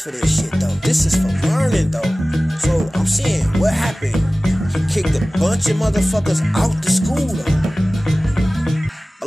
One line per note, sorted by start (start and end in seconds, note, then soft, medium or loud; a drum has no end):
0.23 0.37 G#1 medium
0.23 0.45 D#3 medium
0.23 kick medium
0.23 closed hi-hat medium
0.23 claves medium
0.23 shekere medium
0.38 high conga medium
0.52 0.78 F#1 medium
0.52 0.75 F#3 medium
0.52 closed hi-hat soft
0.52 shekere soft
0.69 closed hi-hat soft
0.82 1.06 D#3 medium
0.82 muted fingered electric bass stroke soft
0.82 closed hi-hat medium
0.82 claves medium
0.82 shekere medium
0.99 1.11 F#1 medium
0.99 kick medium
1.12 1.36 F#3 medium
1.12 muted fingered electric bass stroke soft
1.12 kick medium
1.12 closed hi-hat soft
1.12 high conga medium
1.12 claves medium
1.12 shekere soft
1.29 1.41 F#1 medium
1.29 closed hi-hat soft
1.42 1.66 D#3 medium
1.42 closed hi-hat medium
1.42 shekere medium
1.59 1.85 G#2 medium
1.59 claves medium
1.72 1.95 D#3 medium
1.72 kick medium
1.72 closed hi-hat soft
1.72 high conga medium
1.72 shekere soft
2.03 2.26 F#3 medium
2.03 closed hi-hat medium
2.03 claves medium
2.03 shekere medium
2.19 2.46 D#2 medium
2.19 high conga medium
2.33 2.56 D#3 medium
2.33 closed hi-hat soft
2.33 shekere soft
2.50 closed hi-hat soft
2.64 2.78 F#1 medium
2.64 2.86 D#3 medium
2.64 kick medium
2.64 closed hi-hat medium
2.64 claves medium
2.64 shekere medium
2.80 high conga medium
2.94 3.35 G#1 medium
2.94 3.17 F#3 medium
2.94 closed hi-hat soft
2.94 shekere soft
3.11 closed hi-hat soft
3.24 3.47 D#3 medium
3.24 closed hi-hat medium
3.24 claves medium
3.24 shekere medium
3.41 3.67 G#1 medium
3.41 kick medium
3.54 3.77 F#3 medium
3.54 kick medium
3.54 closed hi-hat soft
3.54 high conga medium
3.54 claves medium
3.54 shekere soft
3.71 3.83 D#2 medium
3.71 closed hi-hat soft
3.84 muted clean electric guitar stroke medium
3.84 closed hi-hat medium
3.84 high conga medium
3.84 shekere medium
4.02 4.14 G#1 medium
4.02 claves medium
4.14 4.55 G#1 medium
4.14 4.37 D#3 medium
4.14 kick medium
4.14 closed hi-hat soft
4.14 high conga medium
4.14 shekere soft
4.32 closed hi-hat soft
4.44 4.67 F#3 medium
4.44 kick medium
4.44 closed hi-hat medium
4.44 claves medium
4.44 shekere medium
4.61 5.00 F#1 medium
4.61 high conga medium
4.75 4.97 D#3 medium
4.75 closed hi-hat soft
4.75 shekere soft
4.93 closed hi-hat soft
5.05 5.21 G#1 medium
5.05 5.27 D#3 medium
5.05 kick medium
5.05 closed hi-hat medium
5.05 claves medium
5.05 shekere medium
5.21 high conga medium
5.35 5.62 F#1 medium
5.35 5.57 F#3 medium
5.35 closed hi-hat soft
5.35 shekere soft
5.51 closed hi-hat soft
5.51 high conga medium
5.66 5.88 D#3 medium
5.66 muted fingered electric bass stroke soft
5.66 closed hi-hat medium
5.66 claves medium
5.66 shekere medium
5.83 5.95 F#1 medium
5.83 kick medium
5.96 6.18 F#3 medium
5.96 muted fingered electric bass stroke soft
5.96 kick medium
5.96 open hi-hat medium
5.96 high conga medium
5.96 claves medium
5.96 shekere soft
6.13 6.25 F#1 medium
6.13 closed hi-hat soft
6.26 6.48 D#3 medium
6.26 closed hi-hat medium
6.26 shekere medium
6.43 6.69 G#2 medium
6.43 claves medium
6.56 6.79 D#3 medium
6.56 kick medium
6.56 closed hi-hat medium
6.56 high conga medium
6.56 shekere soft
6.87 7.09 F#3 medium
6.87 closed hi-hat medium
6.87 claves medium
6.87 shekere medium
7.02 7.30 D#2 medium
7.02 high conga medium
7.17 7.39 D#3 medium
7.17 closed hi-hat soft
7.17 shekere soft
7.34 closed hi-hat soft
7.34 high conga medium
7.47 7.62 F#1 medium
7.47 7.69 D#3 medium
7.47 kick medium
7.47 closed hi-hat medium
7.47 claves medium
7.47 shekere medium
7.64 high conga medium
7.77 8.17 G#1 medium
7.77 7.99 F#3 medium
7.77 closed hi-hat soft
7.77 shekere soft
7.93 closed hi-hat medium
7.93 high conga medium
8.06 8.29 D#3 medium
8.06 closed hi-hat medium
8.06 claves medium
8.06 shekere medium
8.24 8.50 G#1 medium
8.24 kick medium
8.37 8.59 F#3 medium
8.37 kick medium
8.37 open hi-hat medium
8.37 high conga medium
8.37 claves medium
8.37 shekere soft
8.54 8.67 D#2 medium
8.54 closed hi-hat soft
8.67 8.89 D#3 medium
8.67 closed hi-hat medium
8.67 shekere medium
8.83 8.89 G#1 medium
8.83 claves medium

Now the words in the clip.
for this shit though. This is for learning though. So I'm saying what happened? He kicked a bunch of motherfuckers out the school though. A